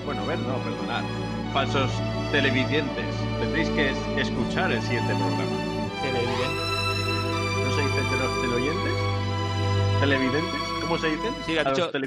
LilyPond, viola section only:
\new Staff \with { instrumentName = "Viola section" } { \time 12/8 \key b \dorian \tempo 4. = 42 << { d'4. d'2. fis'4. | \key e \dorian g'4. g'4. e'2. | } \\ { fis2. fis8 a8 gis8 fis4. | e2. e2. | } >> }